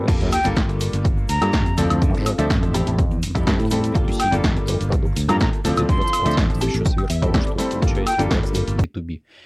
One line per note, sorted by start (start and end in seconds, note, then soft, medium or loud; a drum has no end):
0.08 0.17 G1 loud
0.08 0.39 A#3 loud
0.08 0.27 A#3 medium
0.08 0.27 D4 medium
0.08 0.39 F4 loud
0.08 0.28 F4 medium
0.08 0.39 G4 loud
0.08 0.39 A4 loud
0.08 0.28 A4 medium
0.08 kick loud
0.08 closed hi-hat medium
0.08 crash loud
0.08 sub drop medium
0.08 shaker medium
0.08 shaker soft
0.21 closed hi-hat soft
0.21 shaker soft
0.32 0.47 G5 loud
0.32 open hi-hat loud
0.32 high woodblock medium
0.32 shaker medium
0.44 0.53 G1 loud
0.44 1.26 G3 loud
0.44 1.26 A#3 medium
0.44 1.26 D4 medium
0.44 1.27 F4 medium
0.44 closed hi-hat medium
0.44 shaker soft
0.45 1.27 A4 loud
0.45 shaker soft
0.56 0.88 G1 loud
0.56 kick loud
0.56 snare loud
0.56 closed hi-hat medium
0.56 shaker soft
0.69 muted clean electric guitar stroke loud
0.69 closed hi-hat soft
0.69 shaker soft
0.80 muted clean electric guitar stroke soft
0.80 open hi-hat loud
0.80 shaker loud
0.80 shaker medium
0.93 1.24 G1 loud
0.93 closed hi-hat medium
0.93 shaker soft
1.05 muted clean electric guitar stroke medium
1.05 kick loud
1.05 closed hi-hat medium
1.05 shaker soft
1.17 muted clean electric guitar stroke soft
1.17 shaker soft
1.29 1.38 D2 medium
1.29 1.78 A#5 medium
1.29 open hi-hat loud
1.29 shaker loud
1.29 shaker medium
1.41 1.50 G2 medium
1.41 1.53 G3 medium
1.41 1.53 A#3 medium
1.41 1.72 A#3 medium
1.41 1.53 D4 medium
1.41 1.53 F4 medium
1.41 1.72 F4 medium
1.41 1.72 G4 medium
1.41 1.53 A4 medium
1.41 1.72 A4 loud
1.41 closed hi-hat medium
1.41 high woodblock medium
1.41 shaker soft
1.53 kick loud
1.53 snare loud
1.53 closed hi-hat medium
1.53 shaker medium
1.53 shaker soft
1.66 closed hi-hat soft
1.66 shaker soft
1.77 1.87 D2 medium
1.77 1.99 F3 medium
1.77 1.99 C4 medium
1.77 2.46 C4 medium
1.77 1.99 D4 medium
1.77 2.46 D4 medium
1.77 1.99 E4 medium
1.77 2.46 F4 medium
1.77 1.99 A4 loud
1.77 2.46 A4 loud
1.77 open hi-hat loud
1.77 shaker loud
1.77 shaker medium
1.90 1.98 D2 medium
1.90 closed hi-hat medium
1.90 high woodblock medium
1.90 shaker soft
2.01 2.21 F3 medium
2.01 2.21 C4 medium
2.01 2.21 D4 medium
2.01 2.21 E4 medium
2.01 2.21 A4 medium
2.01 kick loud
2.01 closed hi-hat medium
2.01 shaker medium
2.01 shaker soft
2.15 closed hi-hat soft
2.15 shaker soft
2.26 open hi-hat loud
2.26 high woodblock medium
2.26 shaker loud
2.26 shaker medium
2.38 2.47 D2 loud
2.38 2.73 F3 loud
2.38 2.73 C4 medium
2.38 2.73 D4 medium
2.38 2.73 A4 loud
2.38 2.73 E5 medium
2.38 closed hi-hat medium
2.38 shaker soft
2.50 2.81 A1 loud
2.50 kick loud
2.50 snare loud
2.50 closed hi-hat medium
2.50 shaker medium
2.50 shaker soft
2.63 muted clean electric guitar stroke medium
2.63 closed hi-hat soft
2.63 shaker soft
2.74 3.04 C4 medium
2.74 3.04 E4 medium
2.74 3.04 G4 medium
2.74 3.04 A4 loud
2.74 open hi-hat loud
2.74 shaker medium
2.86 3.04 A1 loud
2.86 closed hi-hat medium
2.86 shaker soft
2.99 kick loud
2.99 closed hi-hat medium
2.99 shaker medium
2.99 shaker soft
3.11 3.19 E2 medium
3.11 muted clean electric guitar stroke soft
3.11 shaker soft
3.23 open hi-hat loud
3.23 shaker loud
3.23 shaker medium
3.35 3.47 G3 medium
3.35 3.47 A3 medium
3.35 3.47 C4 medium
3.35 3.65 C4 medium
3.35 3.65 E4 medium
3.35 3.47 E4 medium
3.35 3.65 G4 medium
3.35 3.66 A4 loud
3.35 3.47 A4 medium
3.35 kick medium
3.35 closed hi-hat medium
3.35 shaker soft
3.47 kick loud
3.47 snare loud
3.47 closed hi-hat medium
3.47 shaker medium
3.47 shaker soft
3.59 3.90 A2 medium
3.59 closed hi-hat soft
3.59 shaker soft
3.70 3.92 G3 medium
3.70 3.93 A3 medium
3.70 3.93 C4 medium
3.70 3.93 E4 medium
3.70 3.93 A4 loud
3.70 open hi-hat loud
3.70 shaker medium
3.84 closed hi-hat medium
3.84 shaker soft
3.95 4.04 G1 loud
3.95 4.14 G3 medium
3.95 4.26 A#3 loud
3.95 4.14 A#3 medium
3.95 4.15 D4 medium
3.95 4.26 F4 loud
3.95 4.15 F4 medium
3.95 4.26 G4 loud
3.95 4.26 A4 loud
3.95 kick loud
3.95 closed hi-hat medium
3.95 shaker medium
3.95 shaker soft
4.08 closed hi-hat soft
4.08 shaker soft
4.20 4.34 G5 loud
4.20 open hi-hat loud
4.20 high woodblock medium
4.20 shaker medium
4.31 4.40 G1 loud
4.31 5.13 G3 loud
4.31 5.13 A#3 medium
4.31 5.14 D4 medium
4.31 5.14 F4 medium
4.31 5.14 A4 loud
4.31 closed hi-hat medium
4.31 shaker soft
4.44 4.75 G1 loud
4.44 kick loud
4.44 snare loud
4.44 closed hi-hat medium
4.44 shaker medium
4.44 shaker soft
4.56 muted clean electric guitar stroke medium
4.56 closed hi-hat soft
4.56 shaker soft
4.67 muted clean electric guitar stroke soft
4.67 open hi-hat loud
4.67 shaker medium
4.80 5.11 G1 loud
4.80 closed hi-hat medium
4.80 shaker soft
4.92 muted clean electric guitar stroke medium
4.92 kick loud
4.92 closed hi-hat medium
4.92 shaker soft
5.04 muted clean electric guitar stroke soft
5.04 shaker soft
5.16 5.25 D2 medium
5.16 open hi-hat loud
5.16 shaker loud
5.16 shaker medium
5.28 5.37 G2 medium
5.28 5.40 G3 medium
5.28 5.40 A#3 medium
5.28 5.59 A#3 medium
5.28 5.40 D4 medium
5.28 5.40 F4 medium
5.28 5.59 F4 medium
5.28 5.59 G4 medium
5.28 5.59 A4 loud
5.28 5.40 A4 medium
5.28 5.37 A#5 medium
5.28 closed hi-hat medium
5.28 high woodblock medium
5.28 shaker soft
5.40 5.49 A#5 medium
5.40 kick loud
5.40 snare loud
5.40 closed hi-hat medium
5.40 shaker medium
5.40 shaker soft
5.53 closed hi-hat soft
5.53 shaker soft
5.64 5.74 D2 medium
5.64 5.86 F3 loud
5.64 5.86 C4 medium
5.64 6.33 C4 medium
5.64 5.86 D4 medium
5.64 6.33 D4 medium
5.64 5.86 E4 medium
5.64 6.33 F4 medium
5.64 5.86 A4 loud
5.64 6.33 A4 loud
5.64 open hi-hat loud
5.64 shaker loud
5.64 shaker medium
5.77 5.86 D2 loud
5.77 closed hi-hat medium
5.77 high woodblock medium
5.77 shaker soft
5.89 5.98 D2 loud
5.89 6.08 F3 medium
5.89 6.08 C4 medium
5.89 6.08 D4 medium
5.89 6.08 E4 medium
5.89 6.08 A4 medium
5.89 6.38 C6 loud
5.89 kick loud
5.89 closed hi-hat medium
5.89 shaker soft
5.89 shaker medium
6.01 closed hi-hat soft
6.01 shaker soft
6.13 open hi-hat loud
6.13 high woodblock medium
6.13 shaker medium
6.13 shaker loud
6.25 6.34 D2 loud
6.25 6.60 F3 loud
6.25 6.60 C4 medium
6.25 6.60 D4 medium
6.25 6.60 A4 loud
6.25 6.60 E5 medium
6.25 closed hi-hat medium
6.25 shaker soft
6.37 6.68 A1 loud
6.37 kick loud
6.37 snare loud
6.37 closed hi-hat medium
6.37 shaker soft
6.37 shaker medium
6.50 muted clean electric guitar stroke medium
6.50 closed hi-hat soft
6.50 shaker soft
6.61 6.91 C4 medium
6.61 6.91 E4 medium
6.61 6.91 G4 medium
6.61 6.91 A4 loud
6.61 6.84 A5 medium
6.61 open hi-hat loud
6.61 shaker loud
6.61 shaker medium
6.74 6.91 A1 loud
6.74 closed hi-hat soft
6.74 shaker soft
6.85 7.08 G5 medium
6.85 kick loud
6.85 closed hi-hat medium
6.85 shaker medium
6.85 shaker soft
6.98 muted clean electric guitar stroke soft
6.98 muted fingered electric bass stroke soft
6.98 closed hi-hat soft
6.98 high woodblock medium
6.98 shaker soft
7.10 7.41 E2 medium
7.10 7.32 E5 medium
7.10 open hi-hat loud
7.10 shaker loud
7.10 shaker medium
7.22 7.34 G3 medium
7.22 7.34 A3 medium
7.22 7.34 C4 medium
7.22 7.52 C4 medium
7.22 7.53 E4 medium
7.22 7.34 E4 medium
7.22 7.53 G4 medium
7.22 7.53 A4 loud
7.22 7.34 A4 medium
7.22 kick medium
7.22 closed hi-hat medium
7.22 shaker soft
7.34 7.57 D5 medium
7.34 kick loud
7.34 snare loud
7.34 closed hi-hat medium
7.34 shaker medium
7.34 shaker soft
7.47 closed hi-hat soft
7.47 shaker soft
7.58 7.79 G3 loud
7.58 7.80 A3 medium
7.58 7.80 C4 medium
7.58 7.80 E4 medium
7.58 7.80 A4 loud
7.58 7.81 C5 medium
7.58 open hi-hat loud
7.58 shaker medium
7.58 shaker loud
7.71 closed hi-hat soft
7.71 shaker soft
7.82 7.91 G1 loud
7.82 8.01 G3 medium
7.82 8.13 A#3 loud
7.82 8.02 A#3 medium
7.82 8.02 D4 medium
7.82 8.13 F4 loud
7.82 8.02 F4 medium
7.82 8.13 G4 loud
7.82 8.02 A4 medium
7.82 8.13 A4 loud
7.82 kick loud
7.82 closed hi-hat medium
7.82 shaker soft
7.82 shaker medium
7.95 closed hi-hat soft
7.95 shaker soft
8.07 8.21 G5 loud
8.07 open hi-hat loud
8.07 high woodblock medium
8.07 shaker loud
8.07 shaker medium
8.18 8.27 G1 loud
8.18 8.84 G3 loud
8.18 8.84 A#3 medium
8.18 8.84 D4 medium
8.18 8.84 F4 medium
8.18 8.84 A4 loud
8.18 closed hi-hat medium
8.18 shaker soft
8.31 kick loud
8.31 snare loud
8.31 closed hi-hat medium
8.31 shaker medium
8.31 shaker soft
8.43 muted clean electric guitar stroke medium
8.43 closed hi-hat soft
8.43 shaker soft
8.55 muted clean electric guitar stroke soft
8.55 open hi-hat loud
8.55 shaker medium
8.68 8.84 G1 loud
8.68 closed hi-hat medium
8.68 shaker soft
8.79 muted clean electric guitar stroke medium
8.79 kick loud
8.79 closed hi-hat medium
8.79 shaker soft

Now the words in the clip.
Это Э, маржа э, на рынке вот B2C металлопродукции где-то 20% еще сверх того, что получаете вы от сделки B2B.